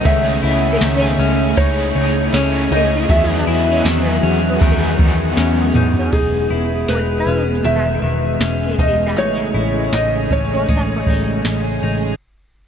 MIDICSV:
0, 0, Header, 1, 7, 480
1, 0, Start_track
1, 0, Key_signature, 4, "major"
1, 0, Tempo, 759494
1, 34, Time_signature, 4, 2, 24, 8
1, 7688, End_track
2, 0, Start_track
2, 0, Title_t, "Felt piano"
2, 0, Program_c, 0, 0
2, 33, Note_on_c, 0, 76, 102
2, 995, Note_on_c, 0, 73, 89
2, 1022, Note_off_c, 0, 76, 0
2, 1717, Note_on_c, 0, 75, 84
2, 1736, Note_off_c, 0, 73, 0
2, 1960, Note_on_c, 0, 76, 92
2, 1963, Note_off_c, 0, 75, 0
2, 3372, Note_off_c, 0, 76, 0
2, 3873, Note_on_c, 0, 68, 76
2, 4351, Note_on_c, 0, 71, 79
2, 4368, Note_off_c, 0, 68, 0
2, 4835, Note_on_c, 0, 76, 89
2, 4847, Note_off_c, 0, 71, 0
2, 5557, Note_on_c, 0, 75, 81
2, 5577, Note_off_c, 0, 76, 0
2, 5803, Note_off_c, 0, 75, 0
2, 5803, Note_on_c, 0, 73, 84
2, 6282, Note_on_c, 0, 75, 84
2, 6293, Note_off_c, 0, 73, 0
2, 6525, Note_on_c, 0, 73, 86
2, 6526, Note_off_c, 0, 75, 0
2, 6974, Note_off_c, 0, 73, 0
2, 7688, End_track
3, 0, Start_track
3, 0, Title_t, "Clean electric guitar"
3, 0, Program_c, 1, 27
3, 34, Note_on_c, 1, 51, 83
3, 271, Note_on_c, 1, 64, 75
3, 274, Note_off_c, 1, 51, 0
3, 513, Note_off_c, 1, 64, 0
3, 513, Note_on_c, 1, 51, 84
3, 754, Note_off_c, 1, 51, 0
3, 755, Note_on_c, 1, 61, 80
3, 991, Note_off_c, 1, 61, 0
3, 994, Note_on_c, 1, 63, 89
3, 1229, Note_off_c, 1, 63, 0
3, 1236, Note_on_c, 1, 63, 82
3, 1475, Note_off_c, 1, 63, 0
3, 1479, Note_on_c, 1, 61, 85
3, 1713, Note_off_c, 1, 61, 0
3, 1716, Note_on_c, 1, 63, 78
3, 1955, Note_off_c, 1, 63, 0
3, 1955, Note_on_c, 1, 51, 77
3, 2195, Note_off_c, 1, 51, 0
3, 2195, Note_on_c, 1, 64, 80
3, 2435, Note_off_c, 1, 64, 0
3, 2437, Note_on_c, 1, 51, 80
3, 2674, Note_on_c, 1, 61, 82
3, 2676, Note_off_c, 1, 51, 0
3, 2914, Note_off_c, 1, 61, 0
3, 2916, Note_on_c, 1, 51, 92
3, 3147, Note_off_c, 1, 51, 0
3, 3155, Note_on_c, 1, 51, 75
3, 3392, Note_on_c, 1, 61, 88
3, 3395, Note_off_c, 1, 51, 0
3, 3633, Note_off_c, 1, 61, 0
3, 3637, Note_on_c, 1, 63, 76
3, 3866, Note_off_c, 1, 63, 0
3, 3873, Note_on_c, 1, 63, 71
3, 4111, Note_on_c, 1, 64, 63
3, 4114, Note_off_c, 1, 63, 0
3, 4353, Note_off_c, 1, 64, 0
3, 4355, Note_on_c, 1, 63, 67
3, 4591, Note_off_c, 1, 63, 0
3, 4593, Note_on_c, 1, 61, 67
3, 4829, Note_on_c, 1, 51, 78
3, 4834, Note_off_c, 1, 61, 0
3, 5062, Note_off_c, 1, 51, 0
3, 5069, Note_on_c, 1, 51, 67
3, 5310, Note_on_c, 1, 61, 69
3, 5312, Note_off_c, 1, 51, 0
3, 5550, Note_off_c, 1, 61, 0
3, 5552, Note_on_c, 1, 63, 66
3, 5783, Note_off_c, 1, 63, 0
3, 5791, Note_on_c, 1, 63, 69
3, 6032, Note_on_c, 1, 64, 63
3, 6033, Note_off_c, 1, 63, 0
3, 6273, Note_off_c, 1, 64, 0
3, 6275, Note_on_c, 1, 63, 64
3, 6511, Note_off_c, 1, 63, 0
3, 6513, Note_on_c, 1, 61, 67
3, 6753, Note_off_c, 1, 61, 0
3, 6755, Note_on_c, 1, 63, 76
3, 6990, Note_off_c, 1, 63, 0
3, 6997, Note_on_c, 1, 63, 68
3, 7235, Note_off_c, 1, 63, 0
3, 7238, Note_on_c, 1, 61, 68
3, 7474, Note_off_c, 1, 61, 0
3, 7476, Note_on_c, 1, 63, 65
3, 7688, Note_off_c, 1, 63, 0
3, 7688, End_track
4, 0, Start_track
4, 0, Title_t, "Overdriven electric guitar"
4, 0, Program_c, 2, 29
4, 26, Note_on_c, 2, 49, 79
4, 32, Note_on_c, 2, 57, 90
4, 38, Note_on_c, 2, 61, 92
4, 45, Note_on_c, 2, 68, 99
4, 496, Note_off_c, 2, 57, 0
4, 504, Note_on_c, 2, 57, 60
4, 507, Note_off_c, 2, 61, 0
4, 510, Note_off_c, 2, 49, 0
4, 514, Note_on_c, 2, 61, 59
4, 523, Note_off_c, 2, 68, 0
4, 533, Note_on_c, 2, 68, 68
4, 987, Note_off_c, 2, 57, 0
4, 989, Note_on_c, 2, 49, 72
4, 992, Note_off_c, 2, 61, 0
4, 995, Note_on_c, 2, 57, 77
4, 1000, Note_on_c, 2, 61, 68
4, 1004, Note_on_c, 2, 64, 87
4, 1006, Note_off_c, 2, 68, 0
4, 1008, Note_on_c, 2, 68, 85
4, 1460, Note_off_c, 2, 57, 0
4, 1468, Note_on_c, 2, 57, 55
4, 1471, Note_off_c, 2, 61, 0
4, 1472, Note_off_c, 2, 49, 0
4, 1478, Note_on_c, 2, 61, 64
4, 1487, Note_off_c, 2, 68, 0
4, 1488, Note_off_c, 2, 64, 0
4, 1490, Note_on_c, 2, 64, 68
4, 1497, Note_on_c, 2, 68, 60
4, 1947, Note_on_c, 2, 52, 77
4, 1951, Note_off_c, 2, 57, 0
4, 1954, Note_on_c, 2, 54, 92
4, 1956, Note_off_c, 2, 61, 0
4, 1959, Note_on_c, 2, 59, 90
4, 1965, Note_off_c, 2, 68, 0
4, 1967, Note_on_c, 2, 68, 94
4, 1973, Note_off_c, 2, 64, 0
4, 2421, Note_off_c, 2, 54, 0
4, 2429, Note_on_c, 2, 54, 55
4, 2438, Note_off_c, 2, 59, 0
4, 2441, Note_on_c, 2, 59, 57
4, 2448, Note_off_c, 2, 52, 0
4, 2448, Note_off_c, 2, 68, 0
4, 2457, Note_on_c, 2, 68, 62
4, 2903, Note_on_c, 2, 52, 72
4, 2910, Note_off_c, 2, 54, 0
4, 2917, Note_on_c, 2, 54, 74
4, 2928, Note_off_c, 2, 59, 0
4, 2930, Note_on_c, 2, 59, 92
4, 2936, Note_off_c, 2, 68, 0
4, 2949, Note_on_c, 2, 68, 97
4, 3876, Note_off_c, 2, 54, 0
4, 4207, Note_off_c, 2, 52, 0
4, 4207, Note_off_c, 2, 59, 0
4, 4207, Note_off_c, 2, 68, 0
4, 7688, End_track
5, 0, Start_track
5, 0, Title_t, "String machine"
5, 0, Program_c, 3, 50
5, 0, Note_on_c, 3, 49, 82
5, 0, Note_on_c, 3, 57, 74
5, 33, Note_on_c, 3, 61, 91
5, 34, Note_on_c, 3, 68, 70
5, 1930, Note_off_c, 3, 49, 0
5, 1930, Note_off_c, 3, 57, 0
5, 1934, Note_off_c, 3, 61, 0
5, 1949, Note_on_c, 3, 59, 69
5, 1951, Note_on_c, 3, 54, 82
5, 1952, Note_on_c, 3, 66, 94
5, 3849, Note_off_c, 3, 68, 0
5, 3852, Note_off_c, 3, 59, 0
5, 3853, Note_off_c, 3, 54, 0
5, 3854, Note_off_c, 3, 66, 0
5, 3871, Note_on_c, 3, 47, 73
5, 3871, Note_on_c, 3, 68, 79
5, 3872, Note_on_c, 3, 56, 66
5, 3875, Note_on_c, 3, 59, 66
5, 5774, Note_off_c, 3, 47, 0
5, 5775, Note_off_c, 3, 59, 0
5, 5791, Note_on_c, 3, 49, 76
5, 5791, Note_on_c, 3, 57, 69
5, 7688, Note_off_c, 3, 49, 0
5, 7688, Note_off_c, 3, 56, 0
5, 7688, Note_off_c, 3, 57, 0
5, 7688, Note_off_c, 3, 68, 0
5, 7688, End_track
6, 0, Start_track
6, 0, Title_t, "Picked electric bass"
6, 0, Program_c, 4, 34
6, 34, Note_on_c, 4, 37, 114
6, 245, Note_off_c, 4, 37, 0
6, 272, Note_on_c, 4, 37, 99
6, 484, Note_off_c, 4, 37, 0
6, 513, Note_on_c, 4, 37, 107
6, 725, Note_off_c, 4, 37, 0
6, 750, Note_on_c, 4, 37, 92
6, 963, Note_off_c, 4, 37, 0
6, 995, Note_on_c, 4, 37, 114
6, 1206, Note_off_c, 4, 37, 0
6, 1234, Note_on_c, 4, 37, 105
6, 1446, Note_off_c, 4, 37, 0
6, 1473, Note_on_c, 4, 37, 102
6, 1685, Note_off_c, 4, 37, 0
6, 1713, Note_on_c, 4, 37, 99
6, 1925, Note_off_c, 4, 37, 0
6, 1956, Note_on_c, 4, 40, 107
6, 2167, Note_off_c, 4, 40, 0
6, 2194, Note_on_c, 4, 40, 90
6, 2406, Note_off_c, 4, 40, 0
6, 2434, Note_on_c, 4, 40, 106
6, 2645, Note_off_c, 4, 40, 0
6, 2674, Note_on_c, 4, 40, 99
6, 2886, Note_off_c, 4, 40, 0
6, 2916, Note_on_c, 4, 40, 103
6, 3127, Note_off_c, 4, 40, 0
6, 3155, Note_on_c, 4, 40, 103
6, 3366, Note_off_c, 4, 40, 0
6, 3395, Note_on_c, 4, 40, 109
6, 3606, Note_off_c, 4, 40, 0
6, 3630, Note_on_c, 4, 40, 85
6, 3843, Note_off_c, 4, 40, 0
6, 3874, Note_on_c, 4, 28, 88
6, 4085, Note_off_c, 4, 28, 0
6, 4112, Note_on_c, 4, 28, 81
6, 4324, Note_off_c, 4, 28, 0
6, 4351, Note_on_c, 4, 28, 82
6, 4563, Note_off_c, 4, 28, 0
6, 4592, Note_on_c, 4, 28, 79
6, 4804, Note_off_c, 4, 28, 0
6, 4831, Note_on_c, 4, 28, 81
6, 5044, Note_off_c, 4, 28, 0
6, 5072, Note_on_c, 4, 28, 80
6, 5284, Note_off_c, 4, 28, 0
6, 5312, Note_on_c, 4, 28, 94
6, 5524, Note_off_c, 4, 28, 0
6, 5552, Note_on_c, 4, 28, 79
6, 5790, Note_off_c, 4, 28, 0
6, 5790, Note_on_c, 4, 33, 95
6, 6003, Note_off_c, 4, 33, 0
6, 6031, Note_on_c, 4, 33, 81
6, 6244, Note_off_c, 4, 33, 0
6, 6274, Note_on_c, 4, 33, 87
6, 6485, Note_off_c, 4, 33, 0
6, 6513, Note_on_c, 4, 33, 83
6, 6725, Note_off_c, 4, 33, 0
6, 6754, Note_on_c, 4, 33, 86
6, 6966, Note_off_c, 4, 33, 0
6, 6995, Note_on_c, 4, 33, 82
6, 7206, Note_off_c, 4, 33, 0
6, 7236, Note_on_c, 4, 33, 86
6, 7446, Note_off_c, 4, 33, 0
6, 7473, Note_on_c, 4, 33, 73
6, 7685, Note_off_c, 4, 33, 0
6, 7688, End_track
7, 0, Start_track
7, 0, Title_t, "Drums"
7, 34, Note_on_c, 9, 36, 114
7, 34, Note_on_c, 9, 51, 60
7, 97, Note_off_c, 9, 36, 0
7, 98, Note_off_c, 9, 51, 0
7, 512, Note_on_c, 9, 54, 73
7, 514, Note_on_c, 9, 51, 59
7, 515, Note_on_c, 9, 38, 117
7, 575, Note_off_c, 9, 54, 0
7, 578, Note_off_c, 9, 38, 0
7, 578, Note_off_c, 9, 51, 0
7, 994, Note_on_c, 9, 51, 63
7, 995, Note_on_c, 9, 36, 108
7, 1057, Note_off_c, 9, 51, 0
7, 1058, Note_off_c, 9, 36, 0
7, 1479, Note_on_c, 9, 38, 105
7, 1479, Note_on_c, 9, 51, 66
7, 1479, Note_on_c, 9, 54, 70
7, 1542, Note_off_c, 9, 38, 0
7, 1542, Note_off_c, 9, 51, 0
7, 1542, Note_off_c, 9, 54, 0
7, 1956, Note_on_c, 9, 36, 102
7, 1957, Note_on_c, 9, 51, 66
7, 2019, Note_off_c, 9, 36, 0
7, 2021, Note_off_c, 9, 51, 0
7, 2435, Note_on_c, 9, 54, 75
7, 2437, Note_on_c, 9, 38, 108
7, 2437, Note_on_c, 9, 51, 63
7, 2498, Note_off_c, 9, 54, 0
7, 2500, Note_off_c, 9, 38, 0
7, 2500, Note_off_c, 9, 51, 0
7, 2916, Note_on_c, 9, 36, 108
7, 2916, Note_on_c, 9, 51, 64
7, 2979, Note_off_c, 9, 36, 0
7, 2979, Note_off_c, 9, 51, 0
7, 3155, Note_on_c, 9, 36, 101
7, 3218, Note_off_c, 9, 36, 0
7, 3395, Note_on_c, 9, 38, 60
7, 3398, Note_on_c, 9, 51, 65
7, 3459, Note_off_c, 9, 38, 0
7, 3461, Note_off_c, 9, 51, 0
7, 3634, Note_on_c, 9, 45, 100
7, 3697, Note_off_c, 9, 45, 0
7, 3753, Note_on_c, 9, 43, 102
7, 3816, Note_off_c, 9, 43, 0
7, 3871, Note_on_c, 9, 49, 66
7, 3872, Note_on_c, 9, 36, 92
7, 3872, Note_on_c, 9, 42, 59
7, 3934, Note_off_c, 9, 49, 0
7, 3935, Note_off_c, 9, 42, 0
7, 3936, Note_off_c, 9, 36, 0
7, 4351, Note_on_c, 9, 38, 93
7, 4351, Note_on_c, 9, 42, 64
7, 4414, Note_off_c, 9, 38, 0
7, 4414, Note_off_c, 9, 42, 0
7, 4832, Note_on_c, 9, 42, 63
7, 4895, Note_off_c, 9, 42, 0
7, 5313, Note_on_c, 9, 38, 90
7, 5314, Note_on_c, 9, 42, 65
7, 5377, Note_off_c, 9, 38, 0
7, 5377, Note_off_c, 9, 42, 0
7, 5552, Note_on_c, 9, 36, 79
7, 5615, Note_off_c, 9, 36, 0
7, 5796, Note_on_c, 9, 42, 64
7, 5859, Note_off_c, 9, 42, 0
7, 6274, Note_on_c, 9, 38, 92
7, 6274, Note_on_c, 9, 42, 63
7, 6337, Note_off_c, 9, 38, 0
7, 6337, Note_off_c, 9, 42, 0
7, 6514, Note_on_c, 9, 36, 75
7, 6577, Note_off_c, 9, 36, 0
7, 6754, Note_on_c, 9, 42, 64
7, 6755, Note_on_c, 9, 36, 85
7, 6817, Note_off_c, 9, 42, 0
7, 6818, Note_off_c, 9, 36, 0
7, 6995, Note_on_c, 9, 36, 80
7, 7058, Note_off_c, 9, 36, 0
7, 7236, Note_on_c, 9, 38, 92
7, 7236, Note_on_c, 9, 42, 65
7, 7299, Note_off_c, 9, 38, 0
7, 7299, Note_off_c, 9, 42, 0
7, 7688, End_track
0, 0, End_of_file